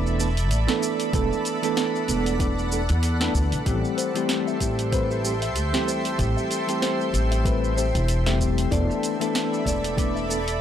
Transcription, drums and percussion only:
0.07 shaker
0.20 shaker
0.37 open hi-hat, shaker
0.51 open hi-hat, shaker
0.68 snare, shaker
0.83 shaker
1.00 open hi-hat, shaker
1.13 kick, open hi-hat, shaker
1.33 shaker
1.45 open hi-hat, shaker
1.63 open hi-hat, shaker
1.77 snare, open hi-hat, shaker
1.96 shaker
2.08 open hi-hat, shaker
2.26 open hi-hat, shaker
2.40 kick, open hi-hat, shaker
2.59 shaker
2.72 shaker
2.89 open hi-hat, shaker
3.03 open hi-hat, shaker
3.21 snare, shaker
3.34 kick, shaker
3.52 open hi-hat, shaker
3.66 kick, open hi-hat, shaker
3.85 shaker
3.98 open hi-hat, shaker
4.16 open hi-hat, shaker
4.29 snare, open hi-hat, shaker
4.48 shaker
4.60 kick, open hi-hat, shaker
4.79 open hi-hat, shaker
4.92 kick, open hi-hat, shaker
5.11 shaker
5.25 shaker
5.42 open hi-hat, shaker
5.56 open hi-hat, shaker
5.74 snare, shaker
5.88 shaker
6.05 open hi-hat, shaker
6.19 kick, open hi-hat, shaker
6.38 shaker
6.51 open hi-hat, shaker
6.69 open hi-hat, shaker
6.82 snare, open hi-hat, shaker
7.01 shaker
7.14 open hi-hat, shaker
7.32 open hi-hat, shaker
7.45 kick, open hi-hat, shaker
7.64 shaker
7.78 shaker
7.95 open hi-hat, shaker
8.08 open hi-hat, shaker
8.26 snare, shaker
8.40 kick, shaker
8.58 open hi-hat, shaker
8.71 kick, open hi-hat, shaker
8.91 shaker
9.03 open hi-hat, shaker
9.21 open hi-hat, shaker
9.35 snare, open hi-hat, shaker
9.54 shaker
9.66 kick, open hi-hat, shaker
9.84 open hi-hat, shaker
9.98 kick, open hi-hat, shaker
10.17 shaker
10.31 shaker
10.48 open hi-hat, shaker

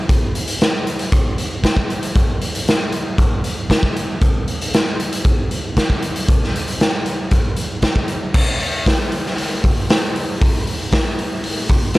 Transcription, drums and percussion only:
0.09 kick, closed hi-hat
0.35 closed hi-hat
0.48 closed hi-hat
0.61 snare, closed hi-hat
0.87 closed hi-hat
0.99 closed hi-hat
1.12 kick, closed hi-hat
1.38 closed hi-hat
1.64 kick, snare, closed hi-hat
1.77 kick
1.90 closed hi-hat
2.03 closed hi-hat
2.16 kick, closed hi-hat
2.41 closed hi-hat
2.55 closed hi-hat
2.68 snare, closed hi-hat
2.92 closed hi-hat
3.18 kick, closed hi-hat
3.44 closed hi-hat
3.70 kick, snare, closed hi-hat
3.83 kick
3.96 closed hi-hat
4.21 kick, closed hi-hat
4.48 closed hi-hat
4.62 closed hi-hat
4.74 snare, closed hi-hat
5.00 closed hi-hat
5.13 closed hi-hat
5.25 kick, closed hi-hat
5.51 closed hi-hat
5.77 kick, snare, closed hi-hat
5.90 kick
6.02 closed hi-hat
6.16 closed hi-hat
6.28 kick, closed hi-hat
6.44 snare
6.56 closed hi-hat
6.68 closed hi-hat
6.80 snare, closed hi-hat
7.06 closed hi-hat
7.31 kick, closed hi-hat
7.56 closed hi-hat
7.82 kick, snare, closed hi-hat
7.96 kick
8.08 closed hi-hat
8.34 kick, crash
8.60 open hi-hat
8.86 kick, snare, open hi-hat
9.12 open hi-hat
9.26 snare
9.38 open hi-hat
9.64 kick, open hi-hat
9.90 snare, open hi-hat
10.16 open hi-hat
10.42 kick, open hi-hat
10.67 open hi-hat
10.92 kick, snare, open hi-hat
11.19 open hi-hat
11.44 open hi-hat
11.69 kick, open hi-hat
11.94 open hi-hat

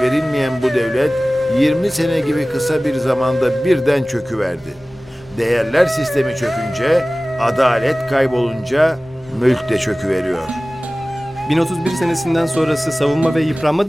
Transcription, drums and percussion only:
10.49 riq
10.83 riq
11.17 riq
11.51 riq
11.86 riq
12.04 riq
12.38 riq
12.54 riq
13.06 riq
13.23 riq
13.56 riq

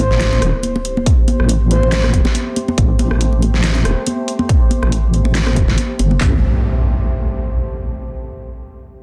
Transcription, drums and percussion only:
0.11 snare
0.21 snare, clap, closed hi-hat
0.33 muted conga, high conga
0.42 cross-stick, closed hi-hat
0.63 closed hi-hat, high conga
0.76 muted conga
0.85 closed hi-hat
0.97 high conga
1.06 kick, closed hi-hat, muted conga
1.28 closed hi-hat, high conga
1.40 cross-stick
1.49 closed hi-hat, muted conga
1.71 closed hi-hat, high conga
1.83 muted conga
1.92 snare, clap, closed hi-hat
2.04 cross-stick, high conga
2.14 kick, closed hi-hat
2.25 snare, muted conga
2.35 closed hi-hat, high conga
2.56 closed hi-hat, muted conga
2.68 high conga
2.78 kick, closed hi-hat
2.99 closed hi-hat, muted conga, high conga
3.11 cross-stick
3.21 closed hi-hat
3.33 muted conga
3.42 closed hi-hat, high conga
3.54 snare
3.64 snare, clap, closed hi-hat
3.75 muted conga, high conga
3.85 cross-stick, closed hi-hat
4.07 closed hi-hat, muted conga, high conga
4.28 closed hi-hat
4.39 high conga
4.49 kick, closed hi-hat, muted conga
4.71 closed hi-hat, high conga
4.83 cross-stick, muted conga
4.92 closed hi-hat
5.14 closed hi-hat, high conga
5.25 muted conga
5.35 snare, clap, closed hi-hat
5.47 cross-stick, high conga
5.56 kick, closed hi-hat, muted conga
5.68 snare
5.78 closed hi-hat, high conga
5.99 closed hi-hat, muted conga
6.11 high conga
6.21 kick, clap

